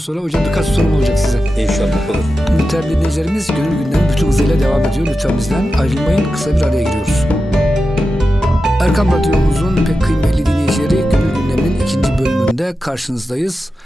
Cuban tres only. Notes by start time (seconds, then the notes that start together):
0.35 D4
0.57 G4
1.02 D4
1.25 G4
1.48 D5
1.92 A4
2.37 D4
2.60 F#4
2.82 D5
3.27 A4
3.49 D4
3.94 D4
4.17 G4
4.62 D4
4.84 G4
5.07 D5
5.51 A4
5.97 D4
6.19 F#4
6.41 D5
6.86 A4
7.08 D4
7.53 D4
7.76 G4
8.20 B4
8.43 E5
8.65 B4
9.11 G4
9.56 E5
10.01 C5
10.45 E4
10.67 C5
11.13 F4
11.35 B4
11.80 C5
12.03 E5
12.25 C5